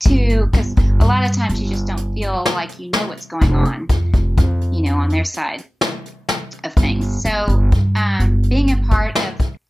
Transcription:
0.05 0.47 G1 medium
0.05 kick medium
0.05 closed hi-hat medium
0.29 closed hi-hat medium
0.53 0.74 G1 medium
0.53 kick medium
0.53 snare soft
0.53 closed hi-hat medium
0.76 0.98 G1 medium
0.76 kick medium
0.76 closed hi-hat medium
1.00 1.43 G2 medium
1.00 kick loud
1.00 closed hi-hat medium
1.25 closed hi-hat medium
1.49 2.32 G1 medium
1.49 closed hi-hat medium
1.73 closed hi-hat medium
1.97 closed hi-hat medium
2.22 closed hi-hat medium
2.46 snare loud
2.46 closed hi-hat medium
2.69 closed hi-hat medium
2.93 snare medium
2.93 closed hi-hat medium
3.17 closed hi-hat medium
3.41 3.62 F1 loud
3.41 kick medium
3.41 closed hi-hat medium
3.65 closed hi-hat medium
3.89 4.10 F2 medium
3.89 kick medium
3.89 closed hi-hat medium
4.14 4.34 F1 medium
4.14 kick medium
4.14 closed hi-hat medium
4.37 5.20 F2 medium
4.37 kick medium
4.37 closed hi-hat medium
4.61 closed hi-hat medium
4.86 closed hi-hat medium
5.10 closed hi-hat medium
5.34 closed hi-hat medium
5.58 closed hi-hat medium
5.81 snare loud
5.81 closed hi-hat medium
6.06 closed hi-hat medium
6.29 snare medium
6.29 closed hi-hat medium
6.53 closed hi-hat medium
6.77 7.18 G1 medium
6.77 kick medium
6.77 closed hi-hat medium
7.01 closed hi-hat medium
7.25 7.45 G1 medium
7.25 closed hi-hat medium
7.48 7.69 G1 medium
7.48 closed hi-hat medium
7.72 8.14 G2 medium
7.72 kick loud
7.72 closed hi-hat medium
7.96 closed hi-hat medium
8.19 9.02 G1 medium
8.19 closed hi-hat medium
8.43 closed hi-hat medium
8.68 closed hi-hat medium
8.91 kick medium
8.91 closed hi-hat medium
9.15 snare medium
9.15 closed hi-hat medium
9.39 kick medium
9.39 closed hi-hat medium

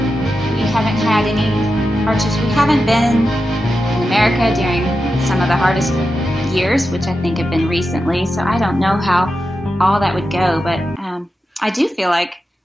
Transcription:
0.00 0.22 A#1 medium
0.00 3.60 C3 medium
0.00 0.61 F3 medium
0.00 0.26 G3 medium
0.00 0.64 G3 medium
0.00 0.61 A#3 medium
0.00 0.28 C4 medium
0.00 2.89 C4 medium
0.00 0.26 D#4 medium
0.00 0.31 D#4 medium
0.00 3.60 D#4 medium
0.00 0.61 G4 medium
0.00 0.24 A#4 medium
0.00 0.72 A#4 medium
0.25 0.59 G1 loud
0.25 0.65 C4 medium
0.25 1.01 D#4 medium
0.25 0.63 A#4 medium
0.31 0.64 D#4 soft
0.61 0.97 G#1 medium
0.61 3.64 G#2 medium
0.61 3.61 D#3 medium
0.61 2.11 G#3 medium
0.61 3.61 G#3 medium
0.61 2.13 D#4 loud
0.61 3.61 G#4 medium
0.68 2.16 C4 loud
0.68 2.17 C5 loud
1.01 1.76 D#4 medium
1.20 1.37 G#1 loud
1.38 1.72 G#1 medium
1.38 2.51 G#4 medium
1.77 2.10 C2 medium
1.77 3.25 D#4 medium
2.12 2.47 G#1 loud
2.12 3.26 G#3 medium
2.12 3.72 G#3 medium
2.12 3.27 D#4 medium
2.16 3.28 C4 medium
2.16 3.25 C5 medium
2.51 2.84 A#1 loud
2.51 3.72 G#4 medium
2.89 3.22 C2 medium
2.89 4.02 C4 medium
3.25 3.59 G#1 medium
3.25 3.65 C4 medium
3.25 3.72 D#4 medium
3.25 3.63 C5 medium
3.31 3.66 D#4 soft
3.61 3.97 A#1 loud
3.61 5.13 A#2 medium
3.61 5.14 A#2 medium
3.61 5.12 C#3 medium
3.61 5.13 F3 medium
3.61 6.61 A#3 medium
3.61 5.11 A#3 medium
3.61 5.13 F4 medium
3.61 6.61 C5 medium
3.67 5.14 C#4 medium
3.67 5.16 F4 loud
3.67 5.17 C5 loud
4.02 4.77 C4 medium
4.20 4.36 A#1 loud
4.38 4.72 A#1 loud
4.38 5.22 F4 medium
4.76 5.09 C#2 loud
4.76 5.92 C4 medium
5.12 5.47 C2 loud
5.12 6.72 C3 medium
5.12 6.63 D#3 medium
5.12 6.63 G3 medium
5.12 6.26 A#3 medium
5.12 6.27 D#4 medium
5.12 6.62 G4 medium
5.16 6.26 G4 medium
5.16 6.24 C5 medium
5.51 5.84 C#2 medium
5.51 7.05 G4 medium
5.88 6.22 D#2 medium
5.88 6.72 A#3 medium
6.25 6.59 G1 medium
6.25 6.72 D#4 medium
6.25 6.65 D#4 soft
6.25 6.64 G4 medium
6.25 6.63 C5 medium
6.30 6.66 A#3 soft
6.63 6.97 F1 medium
6.63 9.64 F2 medium
6.63 9.61 F3 medium
6.63 9.61 G#3 medium
6.63 9.61 C4 medium
6.63 10.96 G4 medium
7.00 7.34 F1 medium
7.00 7.39 F4 soft
7.39 7.72 F1 medium
7.39 7.59 F4 medium
7.59 8.51 G4 soft
7.76 8.09 F1 medium
7.76 9.72 F4 soft
8.14 8.47 F1 loud
8.14 9.65 F3 medium
8.52 8.85 F1 medium
8.52 9.27 G4 medium
8.89 9.22 F1 medium
8.89 9.72 G#3 medium
9.27 9.60 F1 medium
9.27 10.40 G4 medium
9.64 9.97 G1 medium
9.64 10.96 D#3 medium
9.64 10.96 G3 medium
9.64 10.96 A#3 medium
9.64 10.96 C4 medium
10.01 10.35 G1 medium
10.01 10.77 D#4 soft
10.39 10.72 G1 medium
10.39 10.96 A#4 medium
10.77 10.96 G1 medium
10.77 10.96 D#4 soft

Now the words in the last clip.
we haven't had any hardships. We haven't been in America during some of the hardest years, which I think have been recently. So I don't know how all that would go, but um, I do feel like